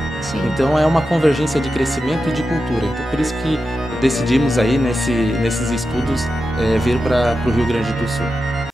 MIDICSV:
0, 0, Header, 1, 2, 480
1, 0, Start_track
1, 0, Tempo, 473934
1, 102, Time_signature, 4, 2, 24, 8
1, 8812, End_track
2, 0, Start_track
2, 0, Title_t, "Pipe organ"
2, 0, Program_c, 0, 19
2, 101, Note_on_c, 0, 37, 98
2, 101, Note_on_c, 0, 82, 125
2, 102, Note_on_c, 0, 49, 95
2, 208, Note_off_c, 0, 82, 0
2, 225, Note_on_c, 0, 77, 81
2, 330, Note_off_c, 0, 77, 0
2, 343, Note_on_c, 0, 70, 76
2, 449, Note_off_c, 0, 70, 0
2, 467, Note_on_c, 0, 82, 77
2, 572, Note_off_c, 0, 82, 0
2, 584, Note_on_c, 0, 77, 80
2, 588, Note_on_c, 0, 58, 75
2, 690, Note_off_c, 0, 77, 0
2, 692, Note_off_c, 0, 58, 0
2, 703, Note_on_c, 0, 78, 69
2, 805, Note_off_c, 0, 78, 0
2, 830, Note_on_c, 0, 82, 82
2, 933, Note_off_c, 0, 82, 0
2, 946, Note_on_c, 0, 77, 89
2, 1038, Note_off_c, 0, 37, 0
2, 1039, Note_off_c, 0, 49, 0
2, 1050, Note_off_c, 0, 77, 0
2, 1058, Note_on_c, 0, 37, 86
2, 1060, Note_on_c, 0, 49, 85
2, 1061, Note_on_c, 0, 82, 93
2, 1167, Note_off_c, 0, 82, 0
2, 1187, Note_on_c, 0, 77, 88
2, 1290, Note_off_c, 0, 77, 0
2, 1296, Note_on_c, 0, 58, 89
2, 1296, Note_on_c, 0, 70, 92
2, 1403, Note_off_c, 0, 58, 0
2, 1403, Note_off_c, 0, 70, 0
2, 1416, Note_on_c, 0, 82, 88
2, 1522, Note_off_c, 0, 82, 0
2, 1538, Note_on_c, 0, 77, 89
2, 1539, Note_on_c, 0, 58, 81
2, 1643, Note_off_c, 0, 77, 0
2, 1644, Note_off_c, 0, 58, 0
2, 1655, Note_on_c, 0, 78, 78
2, 1756, Note_off_c, 0, 78, 0
2, 1780, Note_on_c, 0, 82, 94
2, 1884, Note_off_c, 0, 82, 0
2, 1905, Note_on_c, 0, 77, 93
2, 1982, Note_off_c, 0, 37, 0
2, 1983, Note_off_c, 0, 49, 0
2, 2001, Note_off_c, 0, 77, 0
2, 2021, Note_on_c, 0, 35, 113
2, 2022, Note_on_c, 0, 83, 127
2, 2024, Note_on_c, 0, 47, 109
2, 2124, Note_off_c, 0, 83, 0
2, 2142, Note_on_c, 0, 80, 92
2, 2243, Note_off_c, 0, 80, 0
2, 2268, Note_on_c, 0, 75, 86
2, 2269, Note_on_c, 0, 63, 85
2, 2367, Note_off_c, 0, 75, 0
2, 2368, Note_off_c, 0, 63, 0
2, 2383, Note_on_c, 0, 83, 91
2, 2483, Note_off_c, 0, 83, 0
2, 2504, Note_on_c, 0, 59, 83
2, 2508, Note_on_c, 0, 80, 90
2, 2603, Note_off_c, 0, 59, 0
2, 2605, Note_off_c, 0, 80, 0
2, 2617, Note_on_c, 0, 82, 80
2, 2714, Note_off_c, 0, 82, 0
2, 2730, Note_on_c, 0, 80, 92
2, 2835, Note_off_c, 0, 80, 0
2, 2848, Note_on_c, 0, 83, 91
2, 2940, Note_off_c, 0, 35, 0
2, 2942, Note_off_c, 0, 47, 0
2, 2948, Note_off_c, 0, 83, 0
2, 2968, Note_on_c, 0, 81, 127
2, 2969, Note_on_c, 0, 47, 113
2, 2970, Note_on_c, 0, 35, 109
2, 3073, Note_off_c, 0, 81, 0
2, 3086, Note_on_c, 0, 75, 92
2, 3192, Note_off_c, 0, 75, 0
2, 3201, Note_on_c, 0, 63, 93
2, 3201, Note_on_c, 0, 69, 93
2, 3309, Note_off_c, 0, 63, 0
2, 3310, Note_off_c, 0, 69, 0
2, 3325, Note_on_c, 0, 81, 88
2, 3432, Note_off_c, 0, 81, 0
2, 3453, Note_on_c, 0, 57, 86
2, 3454, Note_on_c, 0, 75, 91
2, 3557, Note_off_c, 0, 57, 0
2, 3557, Note_off_c, 0, 75, 0
2, 3572, Note_on_c, 0, 77, 72
2, 3672, Note_off_c, 0, 77, 0
2, 3692, Note_on_c, 0, 81, 86
2, 3798, Note_off_c, 0, 81, 0
2, 3815, Note_on_c, 0, 75, 88
2, 3903, Note_off_c, 0, 35, 0
2, 3903, Note_off_c, 0, 47, 0
2, 3915, Note_off_c, 0, 75, 0
2, 3928, Note_on_c, 0, 34, 102
2, 3929, Note_on_c, 0, 46, 101
2, 3929, Note_on_c, 0, 82, 123
2, 4038, Note_off_c, 0, 82, 0
2, 4055, Note_on_c, 0, 77, 82
2, 4163, Note_off_c, 0, 77, 0
2, 4176, Note_on_c, 0, 74, 76
2, 4179, Note_on_c, 0, 62, 77
2, 4284, Note_off_c, 0, 74, 0
2, 4285, Note_off_c, 0, 62, 0
2, 4308, Note_on_c, 0, 82, 81
2, 4412, Note_off_c, 0, 82, 0
2, 4424, Note_on_c, 0, 58, 75
2, 4427, Note_on_c, 0, 77, 82
2, 4531, Note_off_c, 0, 58, 0
2, 4532, Note_off_c, 0, 77, 0
2, 4546, Note_on_c, 0, 78, 71
2, 4648, Note_off_c, 0, 78, 0
2, 4665, Note_on_c, 0, 77, 78
2, 4773, Note_off_c, 0, 77, 0
2, 4784, Note_on_c, 0, 82, 81
2, 4893, Note_off_c, 0, 82, 0
2, 4907, Note_on_c, 0, 53, 77
2, 4907, Note_on_c, 0, 77, 83
2, 5016, Note_off_c, 0, 53, 0
2, 5016, Note_off_c, 0, 77, 0
2, 5030, Note_on_c, 0, 82, 82
2, 5138, Note_off_c, 0, 82, 0
2, 5144, Note_on_c, 0, 74, 84
2, 5146, Note_on_c, 0, 62, 80
2, 5255, Note_off_c, 0, 74, 0
2, 5256, Note_off_c, 0, 62, 0
2, 5273, Note_on_c, 0, 82, 74
2, 5381, Note_off_c, 0, 82, 0
2, 5385, Note_on_c, 0, 58, 70
2, 5388, Note_on_c, 0, 77, 82
2, 5497, Note_off_c, 0, 58, 0
2, 5498, Note_off_c, 0, 77, 0
2, 5511, Note_on_c, 0, 78, 69
2, 5616, Note_off_c, 0, 78, 0
2, 5624, Note_on_c, 0, 77, 73
2, 5737, Note_off_c, 0, 77, 0
2, 5749, Note_on_c, 0, 82, 74
2, 5837, Note_off_c, 0, 34, 0
2, 5837, Note_off_c, 0, 46, 0
2, 5855, Note_off_c, 0, 82, 0
2, 5874, Note_on_c, 0, 27, 94
2, 5876, Note_on_c, 0, 39, 90
2, 5876, Note_on_c, 0, 82, 115
2, 5984, Note_off_c, 0, 82, 0
2, 5996, Note_on_c, 0, 78, 81
2, 6105, Note_off_c, 0, 78, 0
2, 6119, Note_on_c, 0, 75, 74
2, 6121, Note_on_c, 0, 63, 69
2, 6227, Note_off_c, 0, 75, 0
2, 6228, Note_off_c, 0, 63, 0
2, 6238, Note_on_c, 0, 82, 78
2, 6346, Note_off_c, 0, 82, 0
2, 6360, Note_on_c, 0, 58, 73
2, 6360, Note_on_c, 0, 78, 75
2, 6467, Note_off_c, 0, 58, 0
2, 6467, Note_off_c, 0, 78, 0
2, 6479, Note_on_c, 0, 80, 69
2, 6581, Note_off_c, 0, 80, 0
2, 6602, Note_on_c, 0, 78, 81
2, 6708, Note_off_c, 0, 78, 0
2, 6721, Note_on_c, 0, 82, 79
2, 6827, Note_off_c, 0, 82, 0
2, 6838, Note_on_c, 0, 78, 87
2, 6841, Note_on_c, 0, 46, 81
2, 6945, Note_off_c, 0, 78, 0
2, 6946, Note_off_c, 0, 46, 0
2, 6962, Note_on_c, 0, 82, 82
2, 7067, Note_off_c, 0, 82, 0
2, 7082, Note_on_c, 0, 63, 86
2, 7085, Note_on_c, 0, 75, 83
2, 7186, Note_off_c, 0, 63, 0
2, 7188, Note_off_c, 0, 75, 0
2, 7201, Note_on_c, 0, 82, 79
2, 7305, Note_off_c, 0, 82, 0
2, 7320, Note_on_c, 0, 78, 90
2, 7322, Note_on_c, 0, 58, 80
2, 7424, Note_off_c, 0, 78, 0
2, 7425, Note_off_c, 0, 58, 0
2, 7442, Note_on_c, 0, 80, 69
2, 7539, Note_off_c, 0, 80, 0
2, 7560, Note_on_c, 0, 78, 84
2, 7663, Note_off_c, 0, 78, 0
2, 7681, Note_on_c, 0, 82, 86
2, 7749, Note_off_c, 0, 27, 0
2, 7750, Note_off_c, 0, 39, 0
2, 7779, Note_off_c, 0, 82, 0
2, 7801, Note_on_c, 0, 49, 101
2, 7803, Note_on_c, 0, 37, 107
2, 7804, Note_on_c, 0, 82, 127
2, 7906, Note_off_c, 0, 82, 0
2, 7928, Note_on_c, 0, 77, 89
2, 8028, Note_off_c, 0, 77, 0
2, 8047, Note_on_c, 0, 70, 83
2, 8146, Note_off_c, 0, 70, 0
2, 8163, Note_on_c, 0, 82, 89
2, 8263, Note_off_c, 0, 82, 0
2, 8287, Note_on_c, 0, 77, 85
2, 8288, Note_on_c, 0, 58, 85
2, 8385, Note_off_c, 0, 58, 0
2, 8385, Note_off_c, 0, 77, 0
2, 8397, Note_on_c, 0, 78, 76
2, 8493, Note_off_c, 0, 78, 0
2, 8515, Note_on_c, 0, 82, 95
2, 8616, Note_off_c, 0, 82, 0
2, 8637, Note_on_c, 0, 77, 93
2, 8732, Note_off_c, 0, 49, 0
2, 8733, Note_off_c, 0, 37, 0
2, 8737, Note_off_c, 0, 77, 0
2, 8751, Note_on_c, 0, 82, 102
2, 8752, Note_on_c, 0, 49, 98
2, 8753, Note_on_c, 0, 37, 95
2, 8812, Note_off_c, 0, 37, 0
2, 8812, Note_off_c, 0, 49, 0
2, 8812, Note_off_c, 0, 82, 0
2, 8812, End_track
0, 0, End_of_file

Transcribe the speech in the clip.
Sim. Então é uma convergência de crescimento e de cultura. Então por isso que decidimos aí nesse, nesses estudos é, vir para o Rio Grande do Sul.